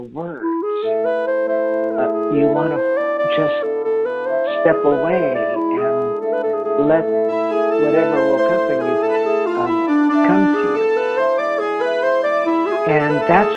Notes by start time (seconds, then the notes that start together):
0.42 E4
0.63 G#4
0.83 A2 A4
1.03 A3 C4 E4 B4
1.25 A2 C5
1.46 A3 C4 E4 C5
1.69 A2
1.90 A3 C4 E4 G#4
2.12 A2 G#4
2.34 A3 C4 E4 A4
2.55 B2 B4
2.77 B3 D4 F4 C5
2.97 B2 D5
3.19 B3 D4 F4 D5
3.43 B2
3.63 B3 D4 F4 A4
3.84 B2 A4
4.05 B3 D4 F4 B4
4.26 E3 C5
4.47 G#3 B3 E4 D5
4.69 B2 G#4
4.92 G#3 B3 E4 B4
5.12 E3 C5
5.35 G#3 B3 E4 D5
5.56 B2 E4
5.77 G#3 B3 E4 G#4
5.99 D3
6.21 A3 D4 F4 A4
6.33 B4
6.43 A2 A4
6.54 G#4
6.64 A3 D4 F4 G#4
6.86 A2 A4
6.94 B4
7.00 A4
7.07 A3 C4 E4
7.28 A2 E4
7.49 A3 C4 D4 G#4
7.70 A2 A4
7.94 A3 C4 E4 B4
8.15 A2 C5
8.37 A3 C4 D4 C5
8.59 A2
8.79 A3 C4 D4 G#4
9.02 A2 A4
9.08 B4
9.14 A4
9.24 A3 C4 E4 G#4
9.45 B2 F4
9.65 B3 D4 E4 F4
9.87 B2 D4
10.09 B3 D4 E4
10.32 B2
10.53 B3 D4 F4 G#4
10.73 B2 A4
10.96 B3 D4 F4 B4
11.17 E3 C5
11.38 G#3 B3 E4 D5
11.59 B2 G#4
11.80 G#3 B3 E4 B4
12.02 E3 C5
12.23 G#3 B3 E4 D5
12.46 B2 E4
12.66 G#3 B3 E4 G#4
12.72 F4
12.77 G#4
12.88 D3 A4
12.99 A4
13.09 A3 D4 F4 B4
13.20 A4
13.33 A2
13.42 G#4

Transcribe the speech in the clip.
words uh, you want to just step away and let whatever woke up in you um, come to you. And that's